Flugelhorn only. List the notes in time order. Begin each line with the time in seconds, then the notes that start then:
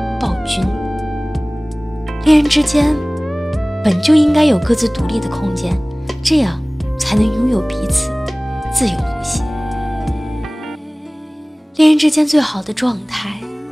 Already playing: G5
0.29 F5
0.65 G5
2.47 C5
3.20 D5
3.56 E5
3.92 E5
4.65 C5
5.01 A#4
6.84 C5
7.56 D5
7.92 D#5
8.29 G5
9.02 F5
9.37 G5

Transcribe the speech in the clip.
暴君。恋人之间，本就应该有各自独立的空间，这样。才能拥有彼此，自由呼吸。恋人之间最好的状态，